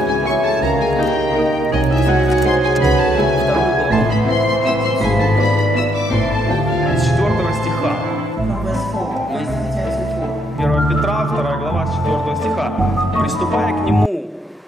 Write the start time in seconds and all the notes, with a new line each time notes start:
Already playing: C#3 E3 G#3 C#4 E4 G#4 C#5 G#5
0.07 G#4 E5 G#5
0.24 G#3 E4 C#5 E5 C#6
0.43 A4 A5
0.62 C#2 C#3 D#3 A#4 F5 A#5
0.80 A#3 G#4 G#5
0.99 A#3 D#4 G4 D#5 G5
1.17 D#5
1.35 A#3 D#4 A#4 D#5
1.54 D#4
1.72 C2 C3 F#3 D#4 D#5 G#5
1.91 G#3 E4 E5
2.08 G#3 D#4 F#4 F#5
2.27 F#4 D#5 F#5
2.45 G#3 D#4 G#4 C5 F#5 C6
2.64 F#4 G#4 G#5
2.80 C#2 C#3 B4 F#5 B5
3.00 C#4 A4 A5
3.18 G#3 E4 G#4 E5 G#5
3.36 E5
3.54 E3 G#3 E4 C#5 E5 F#5
3.73 G#4
3.91 A1 A2 A4 E5 A5 C6
4.10 C4 B4 B5
4.28 C4 E4 C5 E5 C6
4.46 C5 C6
4.64 C4 E4 E5 E6
4.83 C4 C5 C6
5.01 G#1 G#2 F3 G#4 F5 G#5 B5
5.19 B3 A4 A5
5.38 B3 F4 B4 D5 B5
5.57 B4 D5 B5
5.74 B3 F4 B4 D5 E5 E6
5.93 F4 D5 D6
6.11 A1 A2 E3 C4 E4 C5 E5 A5 C6
6.30 C4 E4 A4 A5
6.49 D2 D3 F3 D4 F4 G4 F5 G5 A5
6.67 D4 F4 F5
6.86 E1 E2 E3 D4 E4 F4 E5 G#5
7.04 D4 F4 G#4 G#5
7.24 A1 A2 E3 A4 C5 A5 C6
7.43 A3
7.62 C4 E4 A5
7.81 D4 C5
8.00 E4 A4 A5
8.18 E4
8.37 A1 A2 E5
8.56 A3 C6
8.74 C4 E4 E5 B5
8.93 A4 A5
9.11 C4 E4 E5 G5
9.30 A3 F5
9.48 C2 C3 E5
9.67 A3
9.85 A3 E4 E5
10.04 A4
10.22 A3 E4 E5
10.41 A3
10.58 D2 D3 A5
10.77 A3 F6
10.95 A3 F4 D5 E6
11.14 A4 D6
11.33 A3 F4 D5 C6
11.51 A3 B5
11.70 F1 F2 A5
11.75 G5
11.83 A5
11.88 A3
12.06 A3 D4 A4 D5
12.25 A4
12.43 A3 D4 A4 D5
12.61 A3
12.79 F#1 F#2 F#5
12.97 A3 D#6
13.15 A3 D#4 A4 D#5 C#6
13.34 A4 B5
13.52 A3 D#4 A4 D#5 A5
13.70 A3 G#5
13.88 G#1 G#2 F#5